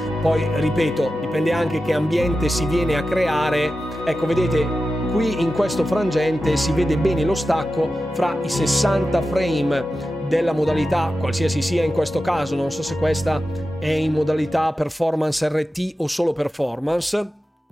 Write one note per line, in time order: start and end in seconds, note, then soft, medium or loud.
0.00 0.23 D#3 soft
0.00 2.15 F#3 medium
0.00 0.41 B3 soft
0.00 0.59 D#4 soft
0.00 2.15 D#4 medium
0.00 0.76 F#4 medium
0.00 2.15 F#4 medium
0.00 2.15 B4 medium
0.00 1.12 D#5 medium
0.00 1.30 F#5 medium
0.00 2.22 B5 medium
0.05 0.41 G#1 medium
0.05 0.66 G#1 medium
0.05 0.41 G#2 medium
0.05 2.22 G#2 medium
0.05 0.66 G#2 medium
0.05 0.23 G#3 medium
0.24 2.22 D#3 medium
0.24 0.42 B3 medium
0.42 0.74 B3 soft
0.42 2.54 B3 medium
0.42 0.75 D#4 soft
0.42 0.60 D#4 medium
0.42 0.75 F#4 medium
0.60 2.01 D#4 medium
0.60 0.78 F#4 medium
0.77 1.12 G#1 medium
0.77 1.12 G#2 medium
0.77 0.96 D#4 medium
0.77 1.83 F#4 medium
0.97 1.14 B3 medium
1.14 1.32 G#3 medium
1.14 1.45 B3 soft
1.14 1.46 D#4 soft
1.14 1.46 F#4 soft
1.14 1.49 D#5 medium
1.31 1.49 B3 medium
1.31 3.43 F#5 medium
1.50 1.84 G#1 medium
1.50 1.84 G#2 medium
1.50 1.67 D#4 medium
1.50 3.25 D#5 medium
1.69 1.85 F#4 medium
1.84 2.17 B3 medium
1.84 2.17 D#4 medium
1.84 2.03 D#4 medium
1.84 2.89 F#4 medium
1.84 2.17 F#4 medium
2.02 2.20 B3 medium
2.02 2.71 D#4 medium
2.19 2.79 B1 medium
2.19 2.54 B1 medium
2.19 4.31 B2 medium
2.19 2.79 B2 medium
2.19 2.54 B2 medium
2.19 6.26 F#3 medium
2.19 2.37 B3 medium
2.19 6.38 D#4 medium
2.19 6.24 F#4 medium
2.19 6.38 B4 medium
2.19 6.26 B4 medium
2.19 6.15 D#6 medium
2.37 4.48 F#3 soft
2.37 2.56 D#4 medium
2.55 4.66 B3 soft
2.55 2.87 B3 soft
2.55 2.87 D#4 soft
2.55 2.87 F#4 soft
2.55 2.73 F#4 medium
2.72 4.14 D#4 medium
2.72 2.91 D#4 medium
2.90 3.25 B1 medium
2.90 3.25 B2 medium
2.90 3.09 B3 medium
2.90 3.96 F#4 medium
3.08 3.26 D#4 medium
3.08 3.79 B4 soft
3.25 3.59 B3 soft
3.25 3.59 D#4 soft
3.25 3.44 F#4 medium
3.25 3.60 F#4 soft
3.25 3.61 D#5 medium
3.43 3.61 D#4 medium
3.43 5.54 F#5 medium
3.62 3.97 B1 medium
3.62 3.97 B2 medium
3.62 3.79 B3 medium
3.62 5.36 D#5 medium
3.79 3.97 D#4 medium
3.79 5.19 B4 medium
3.97 4.29 B3 medium
3.97 4.29 D#4 medium
3.97 5.01 F#4 medium
3.97 4.15 F#4 medium
3.97 4.29 F#4 medium
4.15 4.83 D#4 medium
4.15 4.32 D#4 medium
4.32 4.90 B1 medium
4.32 4.66 B1 medium
4.32 4.90 B2 medium
4.32 6.44 B2 medium
4.32 4.66 B2 medium
4.32 4.48 B3 medium
4.49 6.44 F#3 medium
4.49 4.67 D#4 medium
4.67 6.75 B3 medium
4.67 4.99 B3 soft
4.67 4.99 D#4 medium
4.67 4.85 F#4 medium
4.67 5.00 F#4 medium
4.84 6.23 D#4 medium
4.84 5.02 D#4 medium
5.02 5.36 B1 medium
5.02 5.36 B2 medium
5.02 5.20 B3 medium
5.02 6.05 F#4 medium
5.20 5.37 D#4 medium
5.20 5.89 B4 medium
5.38 5.69 B3 medium
5.38 5.70 D#4 soft
5.38 5.55 F#4 medium
5.38 5.70 F#4 medium
5.38 5.72 D#5 medium
5.55 5.73 D#4 medium
5.55 6.44 F#5 medium
5.72 6.06 B1 medium
5.72 6.06 B2 medium
5.72 5.91 B3 medium
5.72 6.45 D#5 medium
5.90 6.08 D#4 medium
5.90 7.28 B4 medium
6.07 6.38 B3 medium
6.07 6.38 D#4 medium
6.07 6.44 F#4 medium
6.07 6.38 F#4 medium
6.07 6.25 F#4 medium
6.25 6.44 D#4 medium
6.25 6.42 D#4 medium
6.41 6.75 C#2 medium
6.41 7.00 C#2 medium
6.41 6.99 C#3 medium
6.41 6.75 C#3 medium
6.41 8.51 C#3 medium
6.41 10.62 F3 medium
6.41 6.58 G#3 medium
6.41 10.62 C#4 medium
6.41 6.65 F4 medium
6.41 10.61 B4 medium
6.41 10.63 B4 medium
6.41 6.75 B5 medium
6.60 8.69 G#3 medium
6.60 6.78 B3 medium
6.77 8.87 B3 medium
6.77 7.08 B3 soft
6.77 7.09 C#4 medium
6.77 6.95 C#4 medium
6.77 7.09 F4 medium
6.94 8.33 C#4 medium
6.94 7.13 F4 medium
7.11 7.46 C#2 medium
7.11 7.46 C#3 medium
7.11 7.29 C#4 medium
7.11 8.16 F4 medium
7.29 7.47 B3 medium
7.29 7.98 B4 medium
7.48 7.65 G#3 medium
7.48 7.79 B3 soft
7.48 7.79 C#4 soft
7.48 7.79 F4 soft
7.48 7.80 C#5 medium
7.64 7.82 B3 medium
7.64 9.75 F5 medium
7.82 8.17 C#2 medium
7.82 8.17 C#3 medium
7.82 8.00 C#4 medium
7.82 9.57 C#5 medium
7.99 8.17 F4 medium
7.99 9.39 B4 medium
8.18 8.50 B3 medium
8.18 8.50 C#4 medium
8.18 8.36 C#4 medium
8.18 9.21 F4 medium
8.18 8.50 F4 medium
8.35 8.53 B3 medium
8.35 9.04 C#4 soft
8.52 9.11 C#2 medium
8.52 8.87 C#2 medium
8.52 10.68 C#3 medium
8.52 9.11 C#3 medium
8.52 8.87 C#3 medium
8.52 8.69 G#3 medium
8.52 8.77 F4 medium
8.52 8.85 B5 medium
8.70 10.68 G#3 medium
8.70 8.88 B3 medium
8.88 10.69 B3 medium
8.88 9.20 B3 soft
8.88 9.20 C#4 medium
8.88 9.06 C#4 medium
8.88 9.20 F4 soft
9.06 10.46 C#4 medium
9.06 9.23 F4 medium
9.22 9.57 C#2 medium
9.22 9.56 C#3 medium
9.22 9.40 C#4 medium
9.22 10.28 F4 medium
9.40 9.58 B3 medium
9.40 10.10 B4 medium
9.57 9.75 G#3 medium
9.57 9.90 B3 soft
9.57 9.90 C#4 soft
9.57 9.90 F4 soft
9.57 9.93 C#5 medium
9.74 9.93 B3 medium
9.74 10.69 F5 medium
9.91 10.28 C#2 medium
9.91 10.28 C#3 medium
9.91 10.10 C#4 medium
9.91 11.73 C#5 medium
10.10 10.29 F4 medium
10.10 10.68 B4 soft
10.28 10.62 B3 soft
10.28 10.47 C#4 medium
10.28 10.62 C#4 soft
10.28 10.68 F4 soft
10.28 10.62 F4 soft
10.47 10.66 B3 soft
10.47 11.19 C#4 soft
10.65 11.26 F#1 medium
10.65 11.02 F#1 medium
10.65 12.86 F#2 medium
10.65 11.26 F#2 medium
10.65 11.01 F#2 medium
10.65 14.66 E3 medium
10.65 10.83 A#3 medium
10.65 14.66 C#4 medium
10.65 10.91 E4 medium
10.65 14.66 A#4 medium
10.65 10.99 A#5 medium
10.83 13.04 C#3 soft
10.83 11.02 C#4 soft
11.02 13.23 A#3 soft
11.02 11.35 A#3 soft
11.02 11.35 C#4 soft
11.02 11.20 E4 medium
11.02 11.35 E4 soft
11.21 12.66 C#4 soft
11.21 11.38 C#4 soft
11.38 11.73 F#1 soft
11.38 11.73 F#2 soft
11.38 11.56 A#3 soft
11.38 12.48 E4 soft
11.56 11.74 C#4 soft
11.56 12.29 A#4 soft
11.74 12.07 A#3 soft
11.74 12.07 C#4 soft
11.74 11.92 E4 soft
11.74 12.08 E4 soft
11.74 12.10 C#5 soft
11.93 12.11 C#4 soft
11.93 14.18 E5 soft
12.11 12.47 F#1 soft
12.11 12.47 F#2 soft
12.11 12.30 A#3 soft
12.11 14.00 C#5 soft
12.30 12.49 C#4 soft
12.30 13.80 A#4 soft
12.48 12.83 A#3 soft
12.48 12.83 C#4 soft
12.48 12.67 E4 soft
12.48 13.62 E4 soft
12.48 12.83 E4 soft
12.67 13.43 C#4 soft
12.67 12.87 C#4 soft
12.86 13.50 F#1 medium
12.86 13.24 F#1 soft
12.86 13.23 F#2 soft
12.86 13.50 F#2 soft
12.86 14.66 F#2 soft
12.86 13.04 A#3 soft
12.86 13.14 E4 soft
12.86 13.22 A#5 soft
13.05 14.66 C#3 soft
13.05 13.25 C#4 soft
13.25 14.66 A#3 soft
13.25 13.59 A#3 soft
13.25 13.60 C#4 soft
13.25 13.44 E4 soft
13.25 13.59 E4 soft
13.44 14.66 C#4 soft
13.44 13.63 C#4 soft
13.63 14.01 F#1 soft
13.63 14.01 F#2 soft
13.63 13.82 A#3 soft
13.63 14.66 E4 soft
13.82 14.01 C#4 soft
13.82 14.56 A#4 soft
14.01 14.36 A#3 soft
14.01 14.36 C#4 soft
14.01 14.20 E4 soft
14.01 14.36 E4 soft
14.01 14.37 C#5 soft
14.19 14.38 C#4 soft
14.19 14.66 E5 soft
14.38 14.66 F#1 soft
14.38 14.66 F#2 soft
14.38 14.57 A#3 soft
14.38 14.66 C#5 soft
14.57 14.66 C#4 soft
14.57 14.66 A#4 soft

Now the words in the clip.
Poi, ripeto, dipende anche che ambiente si viene a creare. Ecco, vedete, qui in questo frangente si vede bene lo stacco fra i 60 frame della modalità, qualsiasi sia in questo caso, non so se questa è in modalità performance RT o solo performance